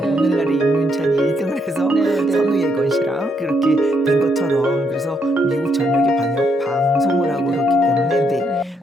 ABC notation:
X:1
M:3/4
L:1/16
Q:1/4=104
K:Ebdor
V:1 name="Harp"
[Bdef]2 B2 e2 B2 d2 e2 | z2 B2 e2 B2 d2 e2- | e2 B2 e2 B2 d2 e2 | z2 B2 f2 B2 d2 f2- |
f2 B2 f2 B2 d2 f2 |]
V:2 name="Marimba"
D E A D A D z A F z3 | D E A D A D z A F z3 | D E A D A D z A F z3 | D F B D B D z B A z3 |
D F B D B D z B A z3 |]